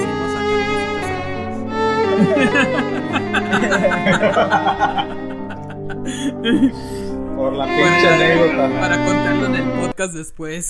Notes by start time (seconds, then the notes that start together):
0.02 F2 G#4
0.19 C3
0.35 G#3
0.52 C4
0.69 D4
0.85 C4
1.01 F#2 F#4
1.18 F#3
1.35 A3
1.53 C4
1.69 D4 A4
1.86 C4
2.04 G2 G4
2.22 G3
2.36 D3 G#4
2.51 B4
2.56 B3
2.62 C5
2.71 D4 B4
2.79 G#4
2.89 B3 G4
2.99 D#4
3.09 G#2 F4
3.18 G4
3.27 G#3 F4
3.35 G4
3.42 F4
3.46 F3
3.51 G4
3.60 F4
3.66 C4 G4
3.76 F4
3.84 F3
4.04 C4
4.21 G2 D#4
4.43 D#3
4.62 G3
4.82 C4
5.01 G3
5.20 C4
5.38 G2
5.56 D3
5.76 G3
5.96 B3
6.17 D4
6.36 G4
6.54 C2
6.73 G2
6.90 G3
7.09 C4
7.28 D#4
7.46 C4
7.65 G3 F4
7.82 G2
7.99 C4
8.17 D#4
8.35 C4 D#4
8.53 G3 C4
8.69 B1 D4
8.87 B2
9.04 G3
9.22 D4
9.40 C4 F4
9.58 D4
9.74 G3 B3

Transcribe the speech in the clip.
hicimos a Carmencita Salinas. Ah. Por la pinche anécdota. Para contarlo en el podcast después.